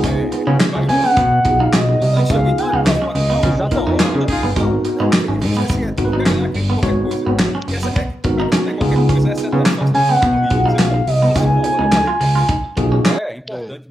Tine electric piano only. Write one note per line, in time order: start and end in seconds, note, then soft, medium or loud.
0.00 0.66 B3 medium
0.00 0.66 D#4 medium
0.00 0.66 F4 medium
0.00 0.67 G#4 loud
1.45 1.96 B3 medium
1.45 1.96 D#4 medium
1.45 1.96 F4 medium
1.45 1.96 G#4 medium
2.30 2.98 B3 medium
2.30 2.99 D#4 medium
2.30 2.99 F4 medium
2.30 2.99 G#4 medium
3.71 4.23 B3 medium
3.71 4.23 D#4 medium
3.71 4.23 F4 medium
3.71 4.23 A#4 loud
4.56 5.25 B3 medium
4.56 5.25 D#4 medium
4.56 5.25 F#4 medium
4.56 5.25 A#4 loud
5.98 6.49 B3 medium
5.98 6.49 D#4 medium
5.98 6.49 F#4 medium
5.98 6.05 A#4 medium
6.05 6.53 B4 medium
6.82 7.51 B3 medium
6.82 7.51 D#4 medium
6.82 7.51 F#4 medium
6.82 7.52 C#5 medium
8.24 8.75 B3 medium
8.24 8.76 D#4 medium
8.24 8.76 F#4 medium
8.24 8.76 A#4 loud
8.81 9.72 B3 loud
8.81 9.72 D#4 medium
8.81 9.72 F4 medium
8.81 9.72 G#4 loud
10.50 11.02 B3 medium
10.50 11.02 D#4 medium
10.50 11.02 F4 medium
10.50 11.02 G#4 medium
11.35 12.04 B3 medium
11.35 12.04 D#4 medium
11.35 12.04 F4 medium
11.35 12.04 G#4 medium
12.77 13.19 B3 medium
12.77 13.19 D#4 medium
12.77 13.19 F4 medium
12.77 13.19 G#4 loud